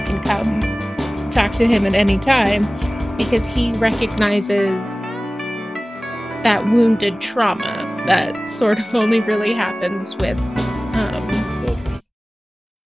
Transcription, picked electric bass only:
0.07 D2
0.25 D2
0.43 D2
0.61 G2
0.80 G2
0.98 D2
1.16 D2
1.36 E1
1.55 E1
1.71 E1
1.90 E1
2.08 A1
2.27 A1
2.45 E1
2.63 D2
2.82 E1
3.00 E1
3.20 E1
3.37 E1
3.56 A1
3.74 A1
3.92 E1
4.10 A#1
10.20 B1
10.55 B1
10.75 B1
10.94 B1
11.11 B1
11.30 B1
11.48 D2
11.68 E1
11.86 E1

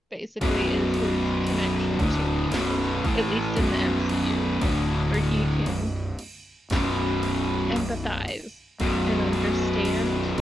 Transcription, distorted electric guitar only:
0.41 B1 F#2 B2
1.99 D2 A2 D3
2.52 B1 F#2 B2
3.05 A2 E3 A3
3.57 B1 F#2 B2
4.61 D2 A2 D3
5.67 B1 F#2
6.71 B1 F#2 B2
7.76 B1 F#2
8.80 B1 F#2 B2

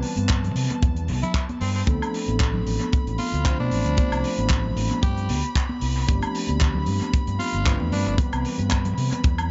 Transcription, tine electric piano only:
Already playing: E3 G3 B3 C4 B4
1.86 F3 A3 C4 D4 A4
3.45 F3 A3 C4 D4 C5
3.96 F3 A3 C4 D4 C5
6.07 F3 A3 C4 D4 G4
7.65 F3 A3 C4 D4 B4
8.17 E3 G3 B3 C4 B4

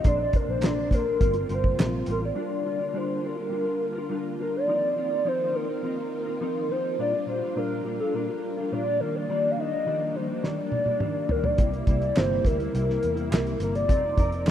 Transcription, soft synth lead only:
0.07 D5
0.21 D5
0.36 A#4
0.50 C5
0.65 D5
0.94 A#4
1.54 C5
2.12 A#4
2.25 D5
2.97 C5
3.26 A#4
4.42 A#4
4.56 D5
5.28 C5
5.55 A#4
6.72 C5
7.00 D5
7.29 C5
7.58 A#4
8.00 A4
8.15 A#4
8.73 D5
9.00 A#4
9.16 D5
9.51 F5
9.60 D#5
10.16 C5
10.45 D5
11.31 A#4
11.45 D5
12.17 C5
12.46 A#4
13.63 A#4
13.76 D5

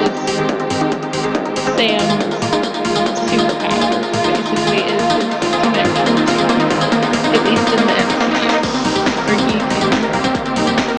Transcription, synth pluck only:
0.06 C4
0.17 D#4
0.28 G4
0.38 G#4
0.49 G4
0.60 C4
0.70 C4
0.81 D#4
0.92 C4
1.03 D#4
1.13 C4
1.24 G#4
1.35 D#4
1.45 D#4
1.56 C4
1.67 C4
1.77 A#3
1.88 D#4
1.99 F4
2.10 G#4
2.20 F4
2.31 A#4
2.42 A#3
2.53 D#4
2.63 A#3
2.74 D#4
2.85 F4
2.95 G#4
3.06 F4
3.17 A#4
3.28 A#3
3.38 D#4
3.49 A#3
3.60 D#4
3.70 F4
3.81 G#4
3.92 F4
4.03 A#4
4.13 A#3
4.24 D#4
4.35 A#3
4.46 D#4
4.56 F4
4.67 G#4
4.78 F4
4.88 A#4
4.99 A#3
5.10 D#4
5.21 A#3
5.31 D#4
5.42 F4
5.53 G#4
5.63 A#3
5.74 D#4
5.85 F4
5.96 G#4
6.06 A#3
6.17 D#4
6.28 F4
6.38 G#4
6.49 A#3
6.60 D#4
6.70 F4
6.81 G#4
6.92 A#3
7.03 D#4
7.13 A#3
7.24 D#4
7.35 A#3
7.45 D#4
7.56 A#3
7.67 D#4
7.77 A#3
7.88 D#4
7.99 A#3
8.10 D#4
8.20 A#3
8.31 D#4
8.42 A#3
8.53 D#4
8.63 A#3
8.74 C4
8.85 D#4
8.96 G4
9.06 D#4
9.17 A#4
9.28 A#3
9.38 C4
9.49 A#3
9.60 C4
9.70 D#4
9.81 G4
9.92 D#4
10.03 A#4
10.13 A#3
10.24 C4
10.35 A#3
10.45 C4
10.56 D#4
10.67 G4
10.77 D#4
10.88 A#4

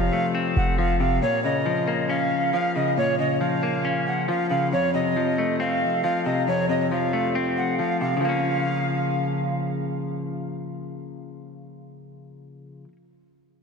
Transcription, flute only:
Already playing: F5
0.57 F#5
0.78 F5
1.01 F5
1.22 C#5
1.44 D#5
2.10 F5
2.53 F5
2.76 D#5
2.97 C#5
3.19 D#5
3.41 F5
4.07 F#5
4.29 F5
4.50 F5
4.72 C#5
4.94 D#5
5.60 F5
6.04 F5
6.25 D#5
6.48 C#5
6.70 D#5
6.92 F5
7.57 F#5
7.79 F5
8.01 F5
8.23 F5

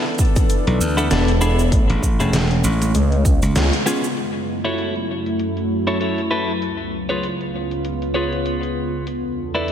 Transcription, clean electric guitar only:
0.97 B3 D4 E4 A4
1.10 B3 D4 E4 A4
1.41 B3 D4 E4 G#4
2.20 A3 C#4 E4 G#4
3.86 B3 C#4 F4 G#4
4.64 E4 F#4 A4 C#5
5.87 E4 F#4 A4 C#5
6.00 E4 F#4 A4 C#5
6.31 E4 F#4 A4 B4
7.09 F4 G#4 B4 C#5
8.14 F4 G#4 B4 C#5
9.55 E4 A4 B4 D5

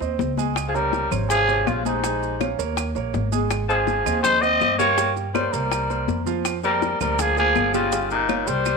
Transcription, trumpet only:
0.68 G#4
0.75 A#4
1.29 G#4
1.67 F4
1.85 D#4
3.69 G#4
4.23 C5
4.41 D#5
4.78 C#5
5.34 C5
5.52 A#4
6.65 A#4
7.01 A#4
7.20 G#4
7.38 G#4
7.75 F4
8.11 D#4
8.48 C5

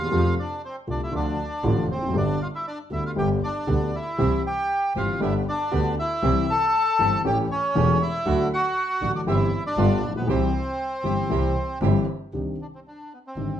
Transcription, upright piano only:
0.05 E2
0.11 F2 C3 F3 G3 A3 F4
0.87 C2 C3 G3 A3 F4
1.12 D2 D3 F3 A3 F4
1.64 A1 A2 D3 F3 A3 F4
1.96 E2
2.02 F2
2.08 F#2
2.14 G1 G2 D3 G3 B3 G4
2.90 D2 D3 G3 B3 G4
3.16 G1 G2 D3 G3 B3 G4
3.67 D2 D3 G3 B3 G4
4.18 C2 C3 E3 G3 C4 G4
4.96 G1 G2 E3 G3 C4 G4
5.20 G1 G2 D3 G3 B3 G4
5.72 D2 D3 G3 B3 G4
6.22 C2 C3 E3 G3 C4 G4
6.99 G1 G2 E3 G3 C4 G4
7.25 A1 A2 E3 A3 C#4 G4
7.75 E1 E2 E3 A3 C#4 G4
8.26 D2 D3 F#3 A3 F#4
9.01 A1 A2 D3 F#3 A3 F#4
9.27 G1 G2 E3 G3 C4 G4
9.77 G1 G2 D3 G3 B3 F4
10.09 A1
10.15 A#1
10.21 B1
10.27 C2 C3 E3 G3 C4 G4
11.04 G1 G2 E3 G3 C4 G4
11.30 C2 C3 E3 G3 C4 G4
11.82 G1 G2 E3 G3 C4 G4
12.33 C2 C3 D#3 C4 D4 G4
13.37 G1 G2 D#3 C4 D4 G4

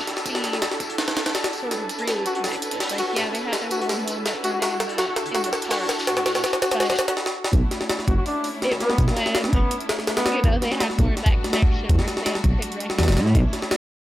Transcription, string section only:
Already playing: D4 E4 F#4 G4 A4
1.71 C#4 B4
4.62 D4 E4 F#4 G4 A4
7.53 A3 C#4 D4 E4
10.44 G3 F#4
13.35 C#4 E4

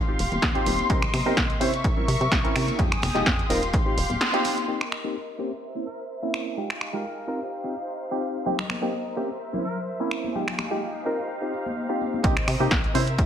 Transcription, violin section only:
Already playing: G4 F5 C6
0.90 A#4 D#5
1.61 A#4 E5 C#6
2.79 G#4 G5 D#6
3.50 G4 F5 C6
4.68 A#4 D#5 C6
5.39 A#4 C5 E5
6.57 D#4 G4 G#4 F5
7.28 D#4 C5
8.46 C4 A#4 D#5
9.17 C5 E5
10.35 D#4 G4 G#4 F5
11.06 C5
12.24 C4 A#4 D#5
12.96 E5

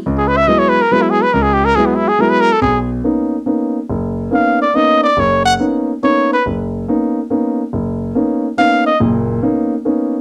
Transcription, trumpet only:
0.18 G#4
0.28 B4
0.37 E5
0.48 D#5
0.59 C#5
0.69 B4
0.82 A#4
0.92 B4
1.02 E4
1.10 G#4
1.23 B4
1.34 A#4
1.43 G#4
1.54 G4
1.65 A#4
1.76 G#4
1.86 B3
1.96 E4
2.08 G#4
2.21 A#4
2.30 B4
2.41 A#4
2.53 A4
2.62 G#4
4.34 F5
4.62 D5
4.76 D#5
5.04 D5
5.20 C#5
5.46 F#5
6.04 C#5
6.33 B4
8.59 F5
8.86 D#5

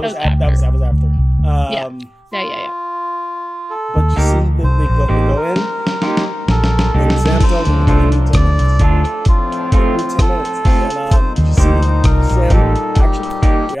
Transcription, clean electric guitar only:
4.16 A#3 D#4 G4
5.09 A#3 D#4 G4
6.02 A#3 D#4 G4
6.94 A#3 D#4 G4
7.88 A3 D4 F4
8.81 A3 D4 F4
9.73 A3 C4 F4
10.65 A3 C4 F4
11.57 A#3 D#4 G4
12.50 A#3 D#4 G4
13.42 A#3 D#4 G4

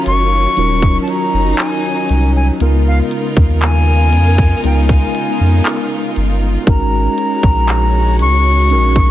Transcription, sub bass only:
0.06 F#1
0.57 D#1
1.34 F#1
2.10 C2
2.60 C#2
3.37 D#2
4.13 F2
4.64 C#2
5.40 F2
6.17 G1
6.67 G#1
7.43 A#1
8.20 C#2
8.71 A#1

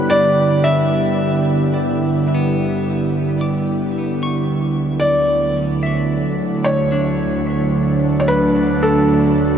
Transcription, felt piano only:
Already playing: B4
0.10 D5
0.64 E5
5.00 D5
6.64 C#5
8.20 C#5
8.28 B4
8.83 A4

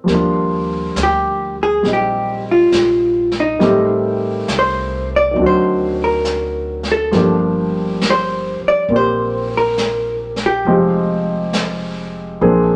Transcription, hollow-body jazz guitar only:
1.03 G4
1.63 G#4
1.93 G4
2.51 F4
3.40 D#4
4.59 C5
5.16 D5
5.46 C5
6.04 A#4
6.92 A4
8.10 C5
8.68 D5
8.96 C5
9.57 A#4
10.46 G4

